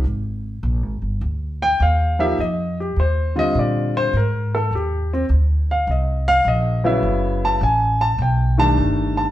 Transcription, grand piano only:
X:1
M:4/4
L:1/8
Q:"Swing" 1/4=103
K:Abdor
V:1 name="Grand piano"
z4 z =g f _f | e =G =c e =d c B =A | =G =C z f e f e _f- | _f =a _a =a =g a2 a |]
V:2 name="Grand piano"
z6 z [F,B,E=G] | z3 [=D,=G,=CF]3 z2 | z6 z [D,G,C_F]- | [D,G,C_F]2 z3 [^D,=G,=A,=D]3 |]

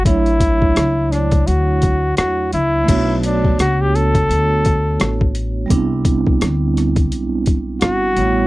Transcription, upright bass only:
X:1
M:4/4
L:1/8
Q:"Swing 16ths" 1/4=85
K:Bm
V:1 name="Upright bass" clef=bass
A,,,2 C,,2 D,,2 E,, C,, | B,,,2 C,,2 D,,2 A,,,2 | =C,,2 D,,2 B,,,2 G,,, A,,, |]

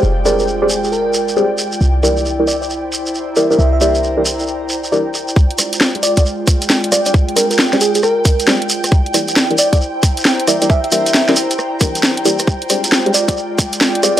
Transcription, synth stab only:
X:1
M:4/4
L:1/16
Q:"Swing 16ths" 1/4=135
K:Fdor
V:1 name="Synth stab"
z2 [GAcd]3 [GAcd] z6 [GAcd] z3 | z2 [=EGBd]3 [EGBd] z8 [EGB=e] [EGBd] | z2 [=EGBd]3 [EGBd] z6 [EGBd] z3 | z2 [GAcd]3 [GAcd] z8 [GAcf] [GAc] |
z2 [GAcd]3 [GAcd] z6 [GAcd] z3 | z2 [=EGBd]3 [EGBd] z8 [EGB=e] [EGBd] | z2 [=EGBd]3 [EGBd] z4 [EGBd]4 [EGBd] z | z2 [GAcd]3 [GAcd] z8 [GAcf] z |]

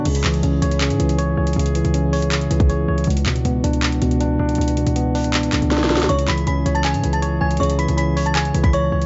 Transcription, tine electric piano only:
X:1
M:4/4
L:1/8
Q:1/4=159
K:C#phr
V:1 name="Tine electric piano"
C, E, C c C, E, c c | C, E, C c C, E, c c | C,, B,, B, D2 B,, D D- | D B,, B, D2 D, D D |
C, E, C c C, E, c c | C, E, C c C, E, c c |]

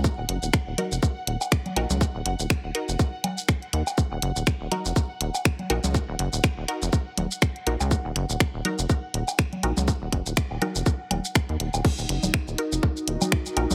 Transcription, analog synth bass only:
X:1
M:4/4
L:1/16
Q:"Swing 16ths" 1/4=122
K:Ebm
V:1 name="Analog synth bass" clef=bass
z E,,, G,,, E,,, z E,,, z F,,, z2 E,,, z3 B,,, D,, | z E,,, G,,, E,,, z E,,, z F,,, z6 E,, z | z E,,, G,,, E,,, z E,,, z F,,, z2 E,,, z3 B,,, D,, | z E,,, G,,, E,,, z E,,, z F,,, z2 E,,, z3 B,,, D,, |
z E,,, G,,, E,,, z E,,, z F,,, z2 E,,, z3 B,,, D,, | z E,,, G,,, E,,, z E,,, z F,,, z2 E,,, z2 E,, E,,, E,,, | z E,,, G,,, E,,, z E,,, z F,,, z2 E,,, z3 B,,, D,, |]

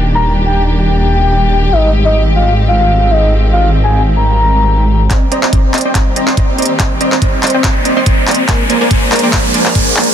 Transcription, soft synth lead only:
X:1
M:4/4
L:1/16
Q:"Swing 16ths" 1/4=142
K:Cm
V:1 name="Soft synth lead"
z b2 z g2 z g8- g | e2 z e2 z f2 z f4 e2 z | z f2 z a2 z b8 z | z16 |
z16 | z16 |]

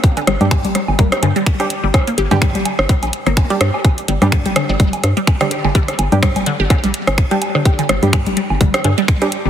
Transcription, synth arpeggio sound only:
X:1
M:4/4
L:1/16
Q:"Swing 16ths" 1/4=126
K:Gm
V:1 name="Synth arpeggio sound" clef=bass
G D, G, z3 G, z B, G D, G, z3 G, | z B, G D, G, z3 G, z2 B, z G, G, z | z2 G, z D, G D, G, z3 G, z D, G D, | G, z3 G, z D, G D, G, z3 G, z D, |
G D, G, z3 G, z D, G D, G, z3 G, |]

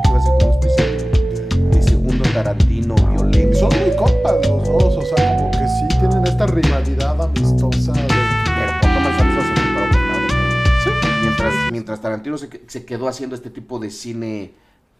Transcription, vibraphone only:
X:1
M:4/4
L:1/16
Q:"Swing 16ths" 1/4=82
K:Edor
V:1 name="Vibraphone"
a ^B d B A6 z6 | z2 B c2 d B c d B c B f4- | f2 z12 z2 | [G,B,DEf]2 [G,B,DEF]6 z8 |]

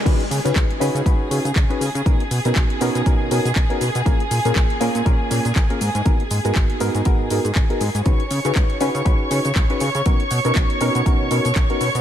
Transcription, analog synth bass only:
X:1
M:4/4
L:1/16
Q:"Swing 16ths" 1/4=120
K:C#mix
V:1 name="Analog synth bass" clef=bass
C,, z C, C, C,, z C, C, C,, z C, C, C,, z C, C, | B,,, z B,, B,, B,,, z B,, B,, B,,, B,, B,, B,, B,,, z B,, B,, | A,,, z A,, A,, A,,, z A,, A,, A,,, z A,, A,, A,,, z G,, G,, | G,,, z G,, G,, G,,, z G,, G,, G,,, G,, G,, G,, G,,, z G,, G,, |
C,, z C, C, C,, z C, C, C,, z C, C, C,, z C, C, | B,,, z B,, B,, B,,, z B,, B,, B,,, B,, B,, B,, B,,, z B,, B,, |]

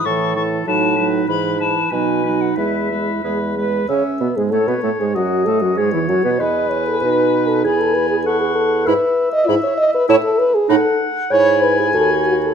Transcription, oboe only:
X:1
M:2/4
L:1/8
Q:1/4=96
K:E
V:1 name="Oboe"
A A B B | B B B B | B B B B | e2 c2 |
d2 c2 | B4 | g2 f2 | e4 |
e z f2 | g4 |]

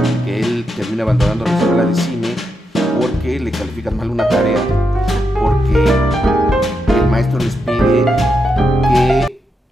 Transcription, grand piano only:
X:1
M:4/4
L:1/8
Q:"Swing" 1/4=155
K:Ebmix
V:1 name="Grand piano"
z8 | [F,A,B,CD] z4 z [_F,G,B,DE] z | [K:Eb] z4 z e [G,B,CFc] G | F _G =G A G B [G,B,D=Ed] g |
[A,B,EGa] c z [A,B,EF] z3 d | [A,CDGc] f a _g [A,CD=G=g] a (3g f d |]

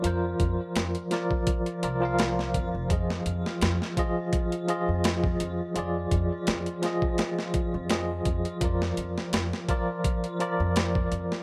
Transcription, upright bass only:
X:1
M:4/4
L:1/16
Q:"Swing 16ths" 1/4=84
K:Fdor
V:1 name="Upright bass" clef=bass
F,,2 F,, z F,, z4 z C,,4 F,, F,,, | F,,2 F,, z F,, z6 F,,3 F,, z | F,,2 F,, z F,, z6 F,,3 F,, z | F,,2 F,, z F,, z6 F,,3 F,, z |]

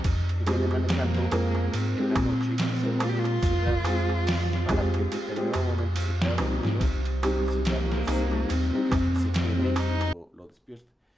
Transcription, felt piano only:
X:1
M:4/4
L:1/16
Q:"Swing 16ths" 1/4=71
K:Fdor
V:1 name="Felt piano"
z2 [A,CFG]4 [A,CFB]3 [A,CFG] z3 [A,CFB]3- | [A,CFB]2 [A,CFA]2 z2 [A,CFG]3 [A,CFG] z4 [G,CEG]2- | [G,CEG]2 [G,CEG]4 [G,CEc]3 [G,CEG] z3 [G,CEc]3 |]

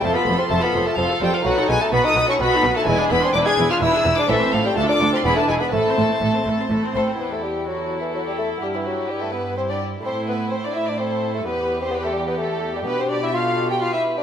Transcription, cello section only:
X:1
M:3/4
L:1/8
Q:1/4=127
K:Am
V:1 name="Cello section" clef=bass
F,, F,, F,, F,, F,, F,, | B,, B,, B,, B,, B,, B,, | E,, E,, E,, E,, E,, E,, | A,, A,, D,, D,, E,, E,, |
A,, A,, A,, A,, A,, A,, | [K:Em] E,,6 | G,,6 | A,,6 |
E,,6 | [K:Gmix] B,,6 |]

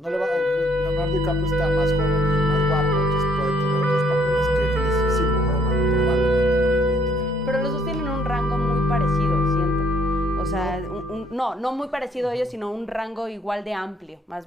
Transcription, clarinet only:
X:1
M:4/4
L:1/8
Q:1/4=64
K:G
V:1 name="Clarinet"
B2 z B A2 G2 | B2 A z B3 z | G8 |]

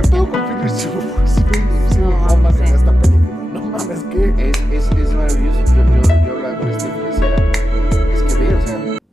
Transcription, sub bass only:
X:1
M:4/4
L:1/8
Q:"Swing 16ths" 1/4=80
K:Edor
V:1 name="Sub bass" clef=bass
B,,, z2 F,,,3 B,,,2 | E,, z2 E,,,4 B,,, | E,, z2 E,,,4 z |]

